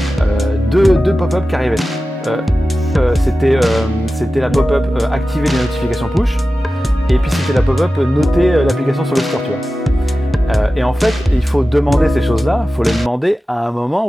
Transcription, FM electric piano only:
Already playing: C#3 G#3 B3 E4 D#5
0.80 D#3 A#3
0.85 C#4 F#4
0.90 C#5
0.96 D#5
4.49 C#3 B3
4.54 C#4 A#4
4.59 D#5
8.19 C#3 C#4 E4
8.24 F#4 B4 D#5
11.88 C#3 C#4
11.93 E4 B4
11.97 D#5

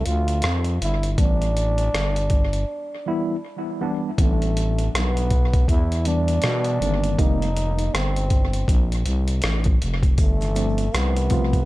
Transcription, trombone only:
0.05 F4
0.81 E4
1.13 E4
1.18 D4
4.22 A3
4.96 B3
5.70 E4
6.07 D4
7.19 D#4
7.94 C4
10.21 A3
10.96 B3

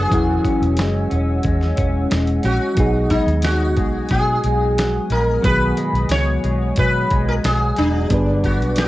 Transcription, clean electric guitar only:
Already playing: F#3 B3 D4
0.12 E3 F#4
0.45 C#4
0.78 G#3
1.10 C#4
1.43 G#3
1.76 C#4
2.10 G#3
2.43 C#4
2.78 D#4
3.10 G#3
3.44 F#3
3.78 G#3
4.11 F#3
4.44 G#3
4.78 F#3
5.10 G#3
5.42 B2
5.77 G#3
6.11 F#3
6.44 G#3
6.78 F#3
7.11 G#3
7.44 F#3
7.77 G#3
8.11 D4
8.44 B3
8.77 F#3

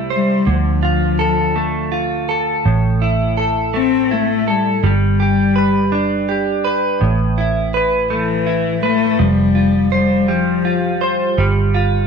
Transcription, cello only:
0.14 G3
0.49 F3
3.78 C4
4.13 A3
4.50 G3
4.87 G3
8.13 E3
8.85 A3
9.21 G3
9.94 G3
10.29 F3

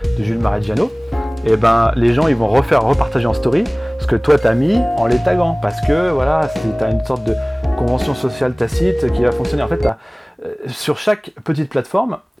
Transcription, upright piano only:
1.12 C4 C#4 F4 G#4
2.21 C4 G#4
2.45 D#4 C5
2.58 C#4 A#4
2.82 C4 G#4
3.29 A#3 C4 D#4 G4
4.73 A#3 C4 D#4 F4
6.55 A#3 C4 D#4 F#4
7.63 A3 C#4 E4 F4
7.72 F#4
7.99 A3 C#4 E4 F#4
9.07 G#3 C4 D#4 E4
9.17 F4
9.79 G#3 C4 D#4 F4

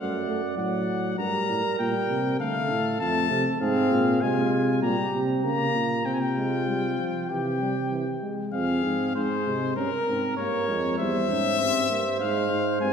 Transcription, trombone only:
Already playing: A3
0.27 A3
0.58 F#3
1.18 G3
1.80 G3
2.40 A3
3.01 A3
3.61 C4
4.22 G#3
4.83 G3
5.44 A#3
6.06 C4
6.37 G#3
6.68 G3
6.99 F3
7.30 E3
7.61 G3
7.91 E3
8.22 G#3
8.53 C4
9.15 C4
9.45 G#3
9.76 C#4
10.07 C4
10.38 A#3
10.68 G#3
10.98 G3
11.29 C#4
11.60 C4
11.90 A#3
12.21 G#3
12.82 C4

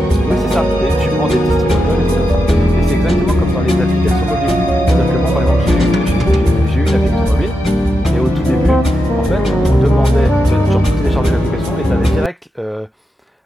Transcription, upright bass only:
0.10 G#1
0.90 D#2
1.29 D#2
1.49 G#1
1.70 F1
2.49 E1
2.89 B1
3.08 E1
3.28 D#2
4.08 A#1
4.48 A#1
4.68 D#2
4.87 C#2
5.67 A#1
6.08 F2
6.27 D2
6.47 D#2
7.05 A#1
7.26 A#1
7.64 A#1
8.05 D2
8.65 D2
8.85 C#2
9.25 G#1
9.65 C2
10.25 G2
10.45 G2
10.84 A1
11.25 A#1
11.84 A#1
12.05 A1

